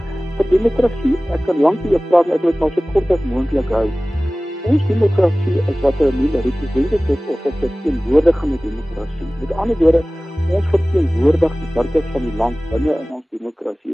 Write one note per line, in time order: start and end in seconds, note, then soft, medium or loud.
0.00 1.24 E1 medium
0.00 2.87 E3 medium
0.00 2.88 E4 medium
0.00 5.17 G4 medium
0.00 13.13 B4 medium
0.00 4.45 B5 medium
1.27 1.42 B1 loud
1.80 1.97 D1 loud
2.51 2.68 E1 medium
2.87 4.09 G1 loud
2.87 8.59 G3 medium
2.96 10.40 A4 medium
3.02 8.58 F4 medium
4.08 10.77 G5 medium
4.13 4.28 D2 loud
4.66 5.70 G2 medium
5.73 6.95 G1 loud
6.99 7.14 D2 loud
7.51 7.68 F1 loud
7.87 8.55 G1 medium
8.59 9.81 E1 medium
8.59 13.13 E3 medium
8.77 13.13 E4 medium
9.17 13.13 B5 medium
9.28 13.13 G4 medium
9.84 9.99 B1 loud
10.37 11.41 E2 medium
11.44 12.66 E1 loud
12.71 12.85 B1 loud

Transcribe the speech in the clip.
vir demokrasie, ek kan lank hier praat, ek wil dit maar so kort as moontlik hou. Ons demokrasie is wat 'n nuwe representative of 'n verteenwoordigende demokrasie. Met ander woorde, ons verteenwoordig die burgers van die land binne in ons demokrasie.